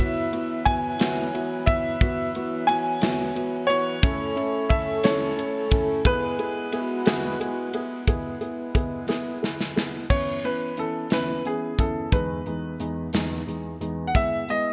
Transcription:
Already playing: E3 B3 E5
0.00 F#3 B3 E4 F#4 B4
0.33 B3 E4 F#4, ride
0.65 B3 E4 F#4 G#5, kick, ride
0.99 B3 E4 F#4, snare, ride
1.34 B3 E4 F#4, ride
1.66 B3 E4 F#4 E5, kick, ride
2.01 B3 E4 F#4, kick, ride
2.35 B3 E4 F#4, ride
2.67 B3 E4 F#4 G#5, ride
3.01 B3 E4 F#4, snare, ride
3.35 B3 E4 F#4, ride
3.67 B3 E4 F#4 C#5, ride
4.02 A3 C#4 E4 A4 C#5, kick, ride
4.36 C#4 E4 A4, ride
4.69 C#4 E4 A4 E5, kick, ride
5.03 C#4 E4 A4 C#5, snare, ride
5.37 C#4 E4 A4, ride
5.71 C#4 E4 A4, kick, ride
6.05 G#3 B3 E4 G#4 B4, kick, ride
6.38 B3 E4 G#4, ride
6.72 B3 E4 F#4 G#4, ride
7.06 B3 E4 G#4, snare, ride
7.40 B3 E4 G#4, ride
7.73 B3 E4 G#4, ride
8.07 G#3 B3 E4 G#4 B4, kick, closed hi-hat
8.41 B3 E4 G#4, closed hi-hat
8.75 B3 E4 G#4, kick, closed hi-hat
9.08 B3 E4 G#4, snare
9.42 E4 G#4, snare
9.61 snare
9.76 B3 E4 G#4, snare
10.10 E3 B3 C#4 E4 C#5, kick, crash
10.43 E3 B3 C#4 E4 B4, closed hi-hat
10.77 E3 B3 C#4 E4 A4, closed hi-hat
11.10 E3 B3 C#4 E4 B4, snare, closed hi-hat
11.45 E3 B3 C#4 E4 G#4, closed hi-hat
11.78 E3 B3 C#4 E4 A4, kick, closed hi-hat
12.12 E2 G#3 B3 D#4 B4, kick, closed hi-hat
12.46 E2 G#3 B3 D#4, closed hi-hat
12.79 E2 G#3 B3 D#4, closed hi-hat
13.13 E2 G#3 B3 D#4, snare, closed hi-hat
13.47 E2 G#3 B3 D#4, closed hi-hat
13.80 E2 G#3 B3 D#4, closed hi-hat
14.07 F#5
14.14 G#3 B3 E4 E5, kick, closed hi-hat
14.48 G#3 B3 E4 D#5, closed hi-hat

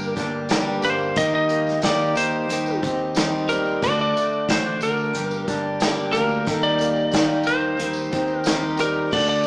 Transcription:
Already playing: G1 G2 G3 A#3 D4 G4 A#4 G5 D6
0.16 G1 G3 A#3 D4 G4, kick, snare, closed hi-hat
0.49 G2 D3 G3 A#3 D4 G4, snare, closed hi-hat, tambourine
0.66 tambourine
0.82 G1 G3 A#3 D4 G4 C5, closed hi-hat, tambourine
0.99 tambourine
1.16 D#2 D#3 G3 A#3 D#4 G4 D#5 A#5, kick, closed hi-hat, tambourine
1.33 D#5, tambourine
1.49 A#3, closed hi-hat, tambourine
1.67 snare, tambourine
1.82 D#3 G3 A#3 D#4 G4 D5, kick, snare, closed hi-hat, tambourine
2.00 tambourine
2.15 D#2 D#3 C5, closed hi-hat, tambourine
2.32 tambourine
2.49 D#2 D#3 G3 C4 D#4 G4 C5 G5, closed hi-hat, tambourine
2.66 tambourine
2.82 D#2 C4 D#4 G4, kick, closed hi-hat
3.15 D#3 G3 C4 D#4 G4, snare, closed hi-hat, tambourine
3.32 tambourine
3.49 G3 C4 D#4 G4 A#4, closed hi-hat, tambourine
3.65 tambourine
3.81 D2 D3 A3 D4 F#4 A4 D5 F#5 A5 D6, kick, closed hi-hat, tambourine
3.99 D5, tambourine
4.16 A3, closed hi-hat, tambourine
4.33 tambourine
4.48 A1 D3 A3 D4 F#4 C5, kick, snare, closed hi-hat, tambourine
4.65 tambourine
4.81 D2 D3 A#4, closed hi-hat, tambourine
4.97 tambourine
5.13 G1 G2 G3 A#3 D4 G4 A#4 G5, closed hi-hat, tambourine
5.31 tambourine
5.48 G1 G3 A#3 D4 G4, kick, snare, closed hi-hat
5.80 G2 D3 G3 A#3 D4 G4, snare, closed hi-hat, tambourine
5.97 tambourine
6.12 D2 A#3 D4 G4 A#4, closed hi-hat, tambourine
6.17 G3
6.29 tambourine
6.45 D#2 D#3 G3 A#3 D#4 G4 A#5, kick, closed hi-hat, tambourine
6.51 A4
6.61 D5, tambourine
6.79 A#3, closed hi-hat, tambourine
6.96 tambourine
7.12 D#3 G3 A#3 D#4 G4, kick, snare, closed hi-hat, tambourine
7.27 tambourine
7.43 D#2 D#3 C5, closed hi-hat, tambourine
7.61 tambourine
7.77 D#2 D#3 G3 C5, closed hi-hat, tambourine
7.81 C4 D#4 G4
7.93 tambourine
8.11 D#2 D#4 G4, kick, snare, closed hi-hat, tambourine
8.16 C4
8.27 tambourine
8.39 A#4
8.44 D#3 G3 C4 D#4, snare, closed hi-hat, tambourine
8.48 G4
8.61 tambourine
8.77 G3 D#4 G4 A#4, closed hi-hat, tambourine
8.82 C4
9.11 D2 D3 A3 D4 F#4 A4 D5 F#5 A5 D6, kick, tambourine, crash
9.27 D5, tambourine
9.43 tambourine

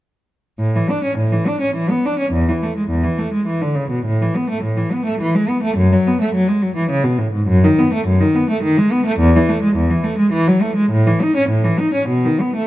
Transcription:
0.59 A2
0.76 E3
0.90 D4
1.04 C#4
1.18 A2
1.32 E3
1.48 D4
1.61 C#4
1.76 E3
1.90 B3
2.05 D4
2.19 C#4
2.33 E2
2.49 E3
2.63 A3
2.77 G#3
2.90 E2
3.04 E3
3.18 A3
3.33 G#3
3.47 E3
3.62 D3
3.75 C#3
3.91 B2
4.06 A2
4.22 E3
4.36 B3
4.50 A3
4.63 A2
4.77 E3
4.93 B3
5.06 A3
5.21 E3
5.35 G#3
5.49 B3
5.63 A3
5.77 F#2
5.93 F#3
6.07 B3
6.21 A3
6.35 F#3
6.48 G#3
6.61 F#3
6.76 E3
6.90 C#3
7.04 B2
7.18 A2
7.33 G#2
7.48 F#2
7.64 D#3
7.79 B3
7.94 A3
8.07 F#2
8.20 D#3
8.35 B3
8.50 A3
8.63 D#3
8.78 G#3
8.92 B3
9.06 A3
9.19 E2
9.36 E3
9.49 A3
9.62 G#3
9.76 E2
9.90 E3
10.04 A3
10.18 G#3
10.32 E3
10.47 F#3
10.62 A3
10.76 G#3
10.91 A2
11.07 E3
11.22 D#4
11.37 C#4
11.49 A2
11.64 E3
11.79 D#4
11.94 C#4
12.08 B2
12.25 D#3
12.40 B3
12.56 A3

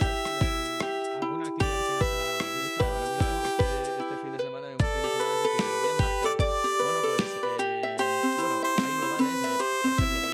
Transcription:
Already playing: E4 C5
0.01 G4 E5, kick, shaker
0.25 cross-stick, shaker
0.41 E4, kick
0.65 shaker
0.80 G4, cross-stick, shaker
1.04 shaker
1.22 E4
1.45 shaker
1.60 G4 D5, kick, shaker
1.85 shaker
2.01 B4 E5, kick, shaker
2.25 shaker
2.40 E4, cross-stick, shaker
2.65 shaker
2.80 G4 B4, kick, shaker
3.05 shaker
3.20 E4, kick, shaker
3.45 cross-stick, shaker
3.59 B4, kick, shaker
3.84 shaker
4.00 E4
4.39 B4
4.80 A4 D5, kick, shaker
5.04 G4
5.19 B4, shaker
5.44 A4 B4
5.59 G4, snare, shaker
5.84 B4
5.99 G4, kick, shaker
6.23 A4 D5, shaker
6.39 D5, kick, shaker
6.64 G4
6.79 B4, shaker
7.03 A4
7.18 G4, snare, shaker
7.43 B4
7.59 G4, shaker
7.83 E5
7.98 G4 C5, shaker
8.23 C4
8.38 E4, shaker
8.62 C5 E5
8.78 C4, snare, shaker
9.02 E4
9.19 C4 B4, shaker
9.43 E5, shaker
9.59 G4 C5, shaker
9.84 C4
9.98 E4 E5, kick, shaker
10.23 E5

